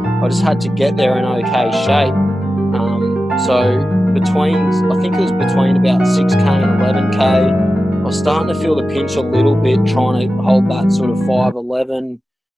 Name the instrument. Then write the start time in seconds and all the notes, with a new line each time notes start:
harp
Already playing: A#3 A#4 A#5
0.04 A#2 F5 A5
0.20 F3
0.36 G3
0.51 A#3
0.67 D4
0.82 G4
0.98 A#4 D5 G5
1.13 G4
1.28 A#4
1.42 G4 F5 A5
1.57 D4 E5 G5
1.72 A#3 C5 E5
1.86 G2 D5 F5
2.01 D3
2.14 G3
2.28 A#3
2.41 C4
2.58 G4
2.72 A#4
2.86 C5
3.01 A#4
3.16 G4
3.30 C4 F5 A5
3.45 A#3
3.60 G#2 D#5 G#5
3.76 D#3
3.91 F#3
4.07 A#3
4.22 D#4 F#5 A#5
4.36 F#4
4.53 A#4 G#5 B5
4.67 F#4
4.83 A#4
4.98 F#4
5.11 D#4 F#5 A#5
5.26 A#3
5.40 B2 F5 G#5
5.54 F#3
5.69 A#3
5.85 D#4
5.99 F#4 D#5 F#5
6.16 A#4
6.31 G#2 D#5 G#5
6.47 D#3 D#5 F#5
6.62 G#3 C#5 F5
6.78 A#3 F5 G#5
6.93 D#4 D#5 F#5
7.09 G#4
7.26 F#2 C#5 E5
7.43 C#3
7.59 G#3
7.76 A#3
7.92 D#4
8.08 G#4
8.25 D#4 A#4 D#5
8.43 A#3
8.61 D#4
8.79 G#4
8.97 D#4 A#4 C#5
9.14 A#3
9.33 A2 E4 A4
9.53 E3
9.73 G3
9.92 B3
10.11 C#4
10.29 B3
10.47 G3
10.65 E3
10.83 G3
11.02 B3
11.21 C#4
11.36 B2
11.40 G#3 B3
11.48 B3